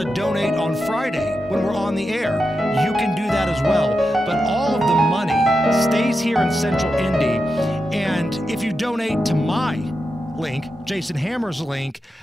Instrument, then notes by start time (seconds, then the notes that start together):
grand piano
0.05 G#1 B4
0.23 C#5
0.43 D#3 B3 G#4 D#5
0.81 E5
1.16 G1 D#5
1.53 D#3 A#3 A#4 C#5
2.23 G#1 D#5
2.40 F#5
2.58 G#3 B3 G#4 E5
2.77 F#5
2.95 G#5
3.29 C#2 E5
3.65 G#3 C#4 G#4 D#5
3.98 C#5
4.15 F#5
4.31 D2 F5
4.66 G#3 B3 G#4
4.81 A#5
4.98 G#5
5.30 D#2 G5
5.46 E5
5.64 G3 A#3 A#4 D#5
6.36 E2 G#3 B3 G#4 F#5
6.72 C#2 G#3 C#4 G#4 E5
6.93 C#5
7.14 D#2 G3 C#4 D#4 D#5
7.57 G#1 C#5
8.05 G#3 B3 D#4 B4
9.09 G#1 D#2 G#3 B3 D#4 G#4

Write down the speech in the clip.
to donate on Friday when we're on the air, you can do that as well. But all of the money stays here in Central Indy. And if you donate to my link, Jason Hammer's link,